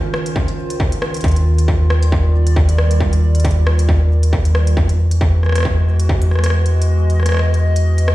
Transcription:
Already playing: C#2 D#3 C#4 F4 C5
0.14 cross-stick
0.26 closed hi-hat
0.36 kick
0.48 closed hi-hat
0.70 closed hi-hat
0.80 kick
0.92 closed hi-hat
1.02 cross-stick
1.14 closed hi-hat
1.17 closed hi-hat
1.21 closed hi-hat
1.24 D#2, kick, closed hi-hat
1.28 closed hi-hat
1.31 closed hi-hat
1.36 closed hi-hat
1.58 closed hi-hat
1.68 G3, kick
1.77 D5
1.90 cross-stick
2.03 closed hi-hat
2.12 kick
2.47 closed hi-hat
2.56 kick
2.69 closed hi-hat
2.78 cross-stick
2.91 closed hi-hat
3.00 kick
3.13 closed hi-hat
3.35 closed hi-hat
3.40 closed hi-hat
3.45 kick, closed hi-hat
3.51 closed hi-hat
3.67 cross-stick
3.79 closed hi-hat
3.89 kick
4.23 closed hi-hat
4.33 kick
4.45 closed hi-hat
4.55 cross-stick
4.67 closed hi-hat
4.77 E2 E3, kick
4.89 F#4, closed hi-hat
5.11 closed hi-hat
5.21 kick
5.29 G#3
5.43 cross-stick
5.46 cross-stick
5.49 cross-stick
5.52 cross-stick
5.55 cross-stick, closed hi-hat
5.58 cross-stick
5.60 cross-stick
5.63 kick, cross-stick
6.00 closed hi-hat
6.09 kick
6.22 closed hi-hat
6.31 cross-stick
6.35 D#5, cross-stick
6.39 cross-stick
6.44 cross-stick, closed hi-hat
6.46 cross-stick
6.50 cross-stick
6.66 closed hi-hat
6.82 closed hi-hat
7.10 closed hi-hat
7.20 cross-stick
7.23 cross-stick
7.26 cross-stick, closed hi-hat
7.29 cross-stick
7.32 cross-stick
7.34 cross-stick
7.37 cross-stick
7.39 cross-stick
7.54 closed hi-hat
7.76 closed hi-hat
7.98 closed hi-hat
8.08 cross-stick

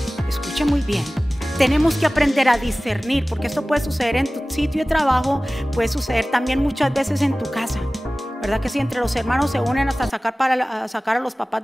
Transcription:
Already playing: A#3 C4 D#4 G4 C5
0.07 closed hi-hat, tambourine, high conga
0.18 A#1 A#3 C#4 F4 G#4 C#5, kick, tambourine
0.32 closed hi-hat
0.42 open hi-hat, tambourine
0.57 G#1, closed hi-hat, tambourine
0.67 G#1, kick, snare, tambourine
0.81 closed hi-hat, high conga
0.92 A#2, open hi-hat, tambourine
1.06 closed hi-hat, tambourine, high conga
1.16 A#1, kick, tambourine, high conga
1.30 D#2, closed hi-hat, low conga
1.41 D#2 A#3 C#4 F4 G#4 C#5, snare, open hi-hat, tambourine, low conga
1.54 F2, closed hi-hat, tambourine, high conga
1.66 A#1, kick, snare
1.80 A#2, closed hi-hat, low conga
1.90 G#2, open hi-hat, tambourine
2.03 closed hi-hat, tambourine
2.05 tambourine
2.14 G#1 G#3 C4 D#4 G4 C5 D#5 C6, crash
2.29 closed hi-hat
2.40 tambourine
2.53 D#1, closed hi-hat
2.64 D#1
2.78 high conga
2.89 G#2, tambourine
3.02 closed hi-hat, tambourine, high conga
3.14 D#2
3.27 closed hi-hat
3.38 G#3 C4 D#4 G4 C5
3.51 closed hi-hat, tambourine, low conga
3.76 G#1, closed hi-hat
3.88 D#2
4.00 closed hi-hat, tambourine, high conga
4.11 D#2 A#3 C#4 D#4 G4 C#5
4.26 closed hi-hat
4.36 tambourine
4.50 C#2, closed hi-hat, tambourine
4.61 C#2
4.75 high conga
4.86 D#1, tambourine
4.99 closed hi-hat, tambourine, high conga
5.10 D#2, tambourine, high conga
5.24 G2, closed hi-hat, low conga
5.34 G2 A#3 C#4 D#4 G4 C#5, tambourine, low conga
5.48 A#1, closed hi-hat, tambourine, high conga
5.59 C#2, tambourine
5.73 closed hi-hat, low conga
5.84 C2, tambourine
5.98 closed hi-hat
6.08 C2 A#3 C4 D#4 G4 C5
6.22 closed hi-hat
6.33 tambourine
6.47 A#1, closed hi-hat, tambourine
6.58 A#1
6.71 high conga
6.82 C3, tambourine
6.96 closed hi-hat, tambourine, high conga
7.07 G2, tambourine
7.20 closed hi-hat
7.31 A#3 C4 D#4 G4 C5, tambourine
7.45 closed hi-hat, tambourine, low conga
7.70 C2, closed hi-hat
7.81 C2, tambourine
7.94 closed hi-hat, tambourine, high conga
8.04 A#1 A#3 C#4 F4 G#4 C#5, tambourine
8.19 closed hi-hat
8.30 tambourine
8.43 G#1, closed hi-hat, tambourine
8.55 G#1
8.67 closed hi-hat, high conga
8.79 A#2, tambourine
8.92 closed hi-hat, tambourine, high conga
9.03 A#1, tambourine, high conga
9.16 D#2, closed hi-hat, low conga
9.27 D#2 A#3 C#4 F4 G#4 C#5, tambourine, low conga
9.41 F2, closed hi-hat, tambourine, high conga
9.52 G#2, tambourine
9.66 closed hi-hat, low conga
9.76 A#1, tambourine
9.91 closed hi-hat, tambourine
10.01 G#1 G#3 C4 D#4 G4 C5 D#5 C6, tambourine

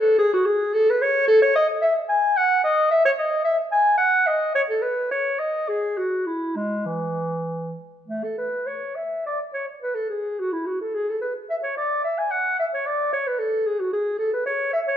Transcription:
Already playing: A4
0.18 G#4
0.33 F#4
0.46 G#4
0.74 A4
0.90 B4
1.02 C#5
1.28 A4
1.42 C#5
1.56 D#5
1.82 E5
2.09 G#5
2.37 F#5
2.64 D#5
2.91 E5
3.06 C#5
3.19 D#5
3.44 E5
3.72 G#5
3.98 F#5
4.27 D#5
4.55 C#5
4.70 A4
4.82 B4
5.11 C#5
5.39 D#5
5.68 G#4
5.98 F#4
6.27 E4
6.56 G#3
6.86 E3
8.07 A3
8.24 A4
8.38 B4
8.67 C#5
8.96 E5
9.26 D5
9.54 C#5
9.82 B4
9.95 A4
10.10 G#4
10.40 F#4
10.52 E4
10.66 F#4
10.81 A4
10.94 G#4
11.09 A4
11.21 B4
11.50 E5
11.63 C#5
11.77 D5
12.04 E5
12.18 G#5
12.31 F#5
12.59 E5
12.74 C#5
12.86 D5
13.13 C#5
13.27 B4
13.39 A4
13.66 G#4
13.80 F#4
13.93 G#4
14.19 A4
14.33 B4
14.46 C#5
14.73 E5
14.88 C#5

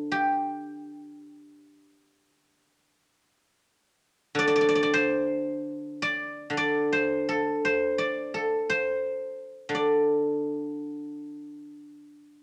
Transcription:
Already playing: D3 C5 D5
0.12 G4
4.35 D3 D5
4.48 D5
4.56 D5
4.61 D5
4.69 D5
4.75 D5
4.83 D5
4.94 C5
6.02 D5
6.50 D3
6.57 D5
6.92 C5
7.29 A4
7.65 C5
7.98 D5
8.34 A4
8.70 C5
9.69 D3
9.75 D5

